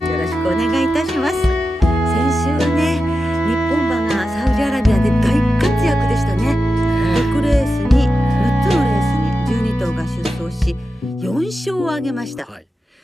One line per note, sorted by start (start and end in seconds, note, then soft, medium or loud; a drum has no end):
0.00 1.78 E2 medium
0.00 1.78 E3 medium
0.00 1.78 D4 soft
0.00 1.79 E4 soft
0.00 0.34 F#4 medium
0.00 1.78 A4 soft
0.00 1.79 B4 medium
0.00 7.88 E5 medium
0.00 1.80 A5 medium
0.00 1.79 D6 medium
0.30 1.07 E4 medium
0.30 closed hi-hat medium
0.69 closed hi-hat soft
1.07 1.80 F#4 medium
1.07 snare medium
1.07 closed hi-hat medium
1.44 kick medium
1.44 closed hi-hat soft
1.81 4.83 E2 medium
1.81 4.83 E3 medium
1.81 2.55 G#4 medium
1.81 4.83 B4 medium
1.81 7.87 G#5 medium
1.81 4.82 C#6 medium
1.81 kick medium
1.81 closed hi-hat medium
2.20 closed hi-hat soft
2.57 4.82 C#4 soft
2.57 4.82 E4 soft
2.57 2.95 E4 medium
2.57 4.82 B4 medium
2.57 snare medium
2.57 closed hi-hat medium
2.96 4.13 E4 medium
2.96 closed hi-hat soft
3.33 closed hi-hat medium
3.71 closed hi-hat soft
4.08 4.87 G#3 medium
4.08 snare medium
4.08 closed hi-hat medium
4.46 kick medium
4.46 closed hi-hat medium
4.83 7.87 A1 medium
4.83 10.95 A3 medium
4.83 7.88 A3 medium
4.83 7.87 C#6 medium
4.83 kick medium
4.83 closed hi-hat medium
4.88 5.66 B3 medium
5.23 closed hi-hat soft
5.62 6.40 C#4 medium
5.62 7.88 G#4 soft
5.62 7.88 A4 soft
5.62 7.88 C#5 soft
5.62 snare medium
5.62 closed hi-hat medium
6.00 closed hi-hat medium
6.38 7.50 E4 medium
6.38 closed hi-hat medium
6.76 closed hi-hat soft
7.14 snare medium
7.14 closed hi-hat medium
7.52 kick medium
7.52 closed hi-hat soft
7.57 7.87 D4 medium
7.85 7.94 B3 medium
7.90 10.96 B1 medium
7.90 10.97 B3 medium
7.90 9.49 C#4 medium
7.90 10.97 F#5 medium
7.90 10.97 B5 medium
7.90 10.97 D6 medium
7.90 kick medium
7.90 closed hi-hat medium
8.30 closed hi-hat soft
8.68 10.97 A4 soft
8.68 10.97 B4 soft
8.68 10.98 F#5 soft
8.68 snare medium
8.68 closed hi-hat medium
9.08 closed hi-hat soft
9.46 10.24 B3 medium
9.46 closed hi-hat medium
9.85 closed hi-hat soft
10.23 snare medium
10.23 closed hi-hat medium
10.62 kick medium
10.62 closed hi-hat soft
11.02 12.38 B2 soft
11.79 12.38 D4 soft
11.79 12.38 F#4 soft
11.79 12.38 B4 soft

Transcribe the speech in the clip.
よろしくお願いいたします、はい、先週はね日本馬がサウジアラビアで大活躍でしたね。ね6レースに6つのレースに12頭が出走し 4勝を挙げました、はい。